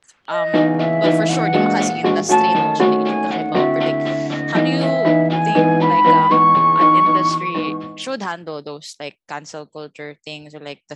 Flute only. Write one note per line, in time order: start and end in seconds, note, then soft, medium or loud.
0.30 0.81 D#5 medium
0.79 1.31 E5 medium
1.29 2.04 F#5 medium
2.31 2.77 A5 loud
3.06 3.33 G#5 medium
3.31 3.55 F#5 medium
3.56 4.27 E5 medium
4.31 4.77 D#5 medium
4.82 5.28 E5 medium
5.32 5.83 G#5 medium
5.82 6.33 B5 loud
6.31 8.06 C#6 loud